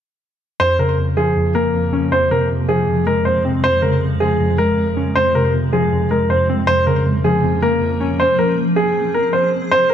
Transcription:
0.60 6.64 F2 medium
0.60 0.97 F2 medium
0.60 0.76 C5 loud
0.79 1.74 C#3 medium
0.79 0.95 A#4 medium
0.98 1.35 F2 medium
1.17 2.12 F3 medium
1.17 1.53 G#4 medium
1.36 1.72 F2 medium
1.55 2.12 A#3 medium
1.55 2.08 A#4 medium
1.74 2.10 F2 medium
1.93 2.12 C#4 medium
2.12 2.49 F2 medium
2.12 5.13 G#3 medium
2.12 2.28 C5 medium
2.31 3.26 C3 medium
2.31 2.47 A#4 medium
2.50 2.86 F2 medium
2.69 3.64 F3 medium
2.69 3.04 G#4 medium
2.88 3.25 F2 medium
3.06 3.64 G#3 medium
3.06 3.22 A#4 medium
3.25 3.64 F2 medium
3.25 3.41 C5 medium
3.45 3.64 C4 medium
3.64 4.01 F2 medium
3.64 3.79 C5 loud
3.82 4.78 C#3 medium
3.82 3.98 A#4 medium
4.02 4.38 F2 medium
4.20 5.16 F3 medium
4.20 4.56 G#4 medium
4.40 4.76 F2 medium
4.58 5.16 G#3 medium
4.58 5.12 A#4 medium
4.78 5.15 F2 medium
4.97 5.16 C#4 medium
5.15 5.52 F2 loud
5.15 5.31 C5 medium
5.35 6.30 C3 medium
5.35 5.50 A#4 medium
5.53 5.91 F2 medium
5.73 6.68 F3 medium
5.73 6.08 G#4 medium
5.92 6.28 F2 medium
6.11 6.68 G#3 medium
6.11 6.26 A#4 medium
6.29 6.67 F2 medium
6.29 6.45 C5 medium
6.49 6.68 C4 medium
6.67 7.04 F2 medium
6.67 9.68 F3 medium
6.67 6.83 C5 loud
6.87 7.82 C#3 medium
6.87 7.02 A#4 medium
7.05 7.43 F2 medium
7.24 8.19 F3 medium
7.24 7.60 G#4 medium
7.44 7.80 F2 medium
7.62 8.20 A#3 medium
7.62 8.16 A#4 medium
7.81 8.19 F2 medium
8.00 8.19 C#4 medium
8.20 9.93 G#4 medium
8.20 8.35 C5 medium
8.39 8.54 A#4 medium
8.76 9.12 G#4 medium
9.14 9.30 A#4 medium
9.33 9.49 C5 medium
9.71 9.87 C5 loud
9.90 9.93 A#4 medium

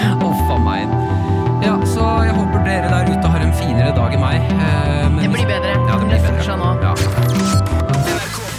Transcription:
0.00 7.85 E2 medium
0.00 7.85 B2 medium
0.00 0.20 B2 loud
0.00 7.85 E3 medium
0.00 7.85 D4 medium
0.00 7.85 E4 medium
0.00 7.85 G4 medium
0.00 0.75 A5 loud
0.21 0.38 G3 loud
0.39 0.56 E2 loud
0.56 0.69 E2 loud
0.74 1.47 G5 loud
0.92 1.05 B2 medium
1.10 1.23 G2 medium
1.28 1.41 G2 medium
1.45 1.63 B2 loud
1.45 2.19 A5 loud
1.64 1.81 G3 loud
1.82 1.94 G2 loud
1.99 2.12 E2 loud
2.17 2.30 E2 loud
2.17 2.54 G5 loud
2.35 2.48 G3 medium
2.52 2.66 G2 medium
2.52 3.59 F#5 loud
2.89 3.06 B2 loud
3.06 3.24 G3 loud
3.24 3.41 E2 loud
3.42 3.55 E2 loud
3.60 4.63 E5 medium
3.78 3.91 B2 medium
3.96 4.09 G2 medium
4.14 4.27 G2 medium
4.32 4.49 B2 loud
4.50 4.67 G3 loud
4.67 4.80 G2 loud
4.85 4.98 E2 loud
5.03 5.16 E2 loud
5.21 5.34 G3 medium
5.38 5.51 G2 medium
5.38 6.12 C5 loud
5.74 5.91 B2 loud
5.92 6.09 G3 loud
6.10 6.27 E2 loud
6.10 7.17 D5 loud
6.28 6.41 E2 loud
6.63 6.76 B2 medium
6.82 6.94 G2 medium
7.00 7.12 G2 medium
7.17 7.34 B2 loud
7.17 7.90 E5 loud
7.35 7.52 G3 loud
7.53 7.66 G2 loud
7.71 7.84 E2 loud
7.88 8.20 C#2 medium
7.88 8.02 C#3 loud
7.88 8.20 C#3 medium
7.88 8.20 C#4 medium
7.88 8.20 D#4 medium
7.88 8.20 F4 medium
7.88 8.20 B4 medium
7.88 8.20 F5 loud
8.07 8.19 F4 medium

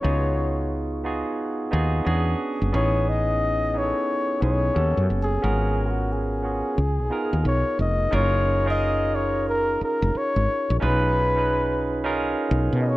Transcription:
0.00 0.91 B3 medium
0.00 0.91 D#4 medium
0.00 0.91 F4 medium
0.00 1.04 C#5 medium
0.04 1.22 C#2 medium
0.04 0.92 F#4 medium
0.04 0.92 G#4 loud
1.04 1.63 B3 medium
1.04 1.63 D#4 medium
1.04 1.63 F4 medium
1.04 1.64 F#4 medium
1.04 1.64 G#4 medium
1.71 2.00 D#2 medium
1.71 2.03 B3 medium
1.71 2.05 D#4 medium
1.71 2.06 F4 medium
1.71 2.06 F#4 medium
1.71 2.06 G#4 medium
2.05 2.33 E2 medium
2.05 2.64 B3 medium
2.05 2.64 C#4 medium
2.05 2.64 D4 medium
2.05 2.65 F#4 medium
2.05 2.65 G#4 loud
2.62 2.71 F#1 medium
2.72 3.92 A1 medium
2.72 3.60 B3 medium
2.72 3.61 C#4 medium
2.72 3.61 D#4 medium
2.72 3.61 E4 medium
2.72 3.62 G#4 medium
2.72 3.10 C#5 medium
3.09 3.79 D#5 loud
3.74 4.33 B3 medium
3.74 4.33 C#4 medium
3.74 4.33 D#4 medium
3.74 4.34 E4 medium
3.74 3.83 G#4 medium
3.74 4.43 C#5 medium
3.83 4.37 A4 medium
4.40 4.69 B1 medium
4.40 4.73 B3 medium
4.40 4.74 C#4 medium
4.40 4.75 D#4 medium
4.40 4.76 E4 medium
4.40 4.76 G#4 medium
4.40 5.06 C#5 medium
4.74 4.93 D#2 medium
4.74 5.33 B3 medium
4.74 5.34 C#4 medium
4.74 5.34 F#4 medium
4.74 5.34 G4 medium
4.74 5.34 A4 medium
4.97 5.07 F#2 medium
5.10 5.37 F#1 medium
5.23 5.88 G#4 medium
5.42 6.61 G#1 medium
5.42 6.30 B3 medium
5.42 6.30 C#4 medium
5.42 6.31 F4 medium
5.42 6.31 F#4 medium
5.42 6.31 A#4 loud
5.86 5.92 F4 medium
5.86 6.14 F#4 medium
6.12 7.46 G#4 medium
6.42 6.77 B3 medium
6.42 6.77 C#4 medium
6.42 6.78 F4 medium
6.42 6.78 F#4 medium
6.42 6.78 G#4 medium
6.78 6.99 C#2 medium
6.99 7.09 B1 medium
7.10 7.98 B3 medium
7.10 7.99 D#4 medium
7.10 7.99 F4 medium
7.10 7.99 G#4 medium
7.10 7.99 A#4 medium
7.33 7.43 D#2 medium
7.45 7.62 B1 medium
7.45 7.77 C#5 medium
7.79 8.06 F1 medium
7.79 8.16 D#5 medium
8.11 9.77 F#1 loud
8.11 8.55 C#4 medium
8.11 8.56 D#4 medium
8.11 8.56 F4 medium
8.11 8.56 G#4 medium
8.11 8.56 A#4 loud
8.15 8.68 C#5 loud
8.65 9.75 C#4 medium
8.65 9.75 D#4 medium
8.65 9.75 F4 medium
8.65 9.76 G#4 medium
8.65 9.76 A#4 medium
8.70 9.17 D#5 loud
9.15 9.48 C#5 loud
9.49 9.79 A#4 loud
9.81 10.19 A#4 medium
9.81 muted fretless electric bass stroke soft
10.02 10.12 F1 medium
10.15 10.78 C#5 loud
10.15 muted fretless electric bass stroke soft
10.36 10.46 G#1 medium
10.70 10.80 A#1 medium
10.79 12.34 B1 loud
10.79 11.25 C#4 loud
10.79 11.25 D#4 medium
10.79 11.26 F4 medium
10.79 11.26 G#4 medium
10.79 11.26 B4 loud
10.79 10.87 C#5 medium
10.86 12.18 B4 loud
11.36 11.89 C#4 medium
11.36 11.89 D#4 medium
11.36 11.90 F4 medium
11.36 11.90 G#4 medium
11.36 11.90 B4 medium
12.04 12.96 C#4 medium
12.04 12.96 D#4 medium
12.04 12.96 F4 medium
12.04 12.96 G#4 medium
12.04 12.96 A#4 loud
12.51 12.68 B1 loud
12.73 12.96 B2 medium
12.81 12.90 D#5 medium
12.88 12.96 C#5 loud

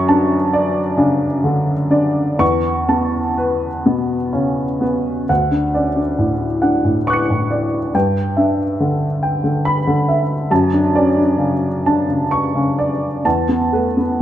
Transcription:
0.00 2.36 F#2 medium
0.00 0.34 C#6 medium
0.09 0.80 D4 medium
0.09 0.80 A5 medium
0.53 1.26 D5 medium
0.97 1.72 C#3 medium
0.97 1.73 D4 soft
1.44 1.92 D3 soft
1.90 2.40 D4 soft
1.90 2.40 D5 soft
2.39 5.25 E2 medium
2.39 3.18 C#6 medium
2.89 3.67 B3 soft
2.89 3.67 A5 soft
3.38 4.15 B4 soft
3.86 4.63 B2 soft
3.86 4.63 B3 soft
4.33 4.82 C#3 soft
4.33 4.82 C#4 soft
4.81 5.29 B3 soft
4.81 5.29 B4 soft
5.29 7.90 D2 soft
5.29 6.00 F#5 soft
5.51 5.87 D4 soft
5.74 5.96 C#4 soft
5.74 6.44 D5 soft
5.96 6.31 D4 soft
6.19 6.83 A2 soft
6.62 6.97 D4 soft
6.62 7.32 F#5 soft
6.85 7.20 A2 soft
7.07 7.77 C#6 medium
7.07 7.91 D6 soft
7.07 7.92 F#6 soft
7.13 7.94 C#7 soft
7.30 7.64 A2 soft
7.51 7.95 D5 soft
7.94 10.47 G2 medium
7.94 8.64 G5 soft
8.37 8.59 D4 soft
8.37 9.05 E5 soft
8.80 9.42 D3 soft
9.23 9.91 G5 soft
9.44 9.78 D3 soft
9.65 10.34 B5 medium
9.87 10.21 D3 soft
10.09 10.51 E5 soft
10.51 13.20 F#2 medium
10.51 11.21 A5 medium
10.73 11.08 D4 soft
10.95 11.17 C#4 soft
10.95 11.66 D5 soft
11.17 11.52 D4 soft
11.38 12.07 C#3 soft
11.86 12.22 D4 soft
11.86 12.59 A5 soft
12.08 12.45 C#3 soft
12.31 13.06 C#6 medium
12.55 12.92 C#3 soft
12.78 13.25 D5 soft
13.25 14.21 E2 soft
13.25 14.01 A5 soft
13.49 13.87 B3 soft
13.73 13.96 A3 soft
13.73 14.21 B4 soft
13.97 14.21 B3 soft

